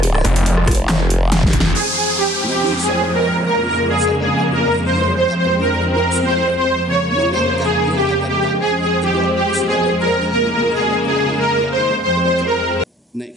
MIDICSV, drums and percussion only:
0, 0, Header, 1, 2, 480
1, 0, Start_track
1, 0, Key_signature, -4, "minor"
1, 0, Tempo, 428571
1, 36, Time_signature, 4, 2, 24, 8
1, 14377, End_track
2, 0, Start_track
2, 0, Title_t, "Drums"
2, 36, Note_on_c, 9, 42, 87
2, 148, Note_off_c, 9, 42, 0
2, 163, Note_on_c, 9, 37, 57
2, 275, Note_off_c, 9, 37, 0
2, 276, Note_on_c, 9, 42, 59
2, 388, Note_off_c, 9, 42, 0
2, 403, Note_on_c, 9, 42, 41
2, 515, Note_off_c, 9, 42, 0
2, 517, Note_on_c, 9, 42, 87
2, 629, Note_off_c, 9, 42, 0
2, 643, Note_on_c, 9, 37, 55
2, 755, Note_off_c, 9, 37, 0
2, 756, Note_on_c, 9, 36, 60
2, 757, Note_on_c, 9, 37, 57
2, 757, Note_on_c, 9, 42, 53
2, 799, Note_off_c, 9, 42, 0
2, 799, Note_on_c, 9, 42, 73
2, 837, Note_off_c, 9, 42, 0
2, 837, Note_on_c, 9, 42, 87
2, 868, Note_off_c, 9, 36, 0
2, 869, Note_off_c, 9, 37, 0
2, 949, Note_off_c, 9, 42, 0
2, 996, Note_on_c, 9, 38, 119
2, 996, Note_on_c, 9, 39, 95
2, 996, Note_on_c, 9, 42, 86
2, 1108, Note_off_c, 9, 38, 0
2, 1108, Note_off_c, 9, 39, 0
2, 1108, Note_off_c, 9, 42, 0
2, 1236, Note_on_c, 9, 42, 59
2, 1348, Note_off_c, 9, 42, 0
2, 1476, Note_on_c, 9, 38, 71
2, 1476, Note_on_c, 9, 42, 57
2, 1588, Note_off_c, 9, 38, 0
2, 1588, Note_off_c, 9, 42, 0
2, 1602, Note_on_c, 9, 36, 102
2, 1636, Note_on_c, 9, 38, 83
2, 1714, Note_off_c, 9, 36, 0
2, 1716, Note_on_c, 9, 36, 61
2, 1716, Note_on_c, 9, 42, 84
2, 1748, Note_off_c, 9, 38, 0
2, 1796, Note_on_c, 9, 38, 101
2, 1828, Note_off_c, 9, 36, 0
2, 1828, Note_off_c, 9, 42, 0
2, 1908, Note_off_c, 9, 38, 0
2, 1956, Note_on_c, 9, 49, 79
2, 2068, Note_off_c, 9, 49, 0
2, 14377, End_track
0, 0, End_of_file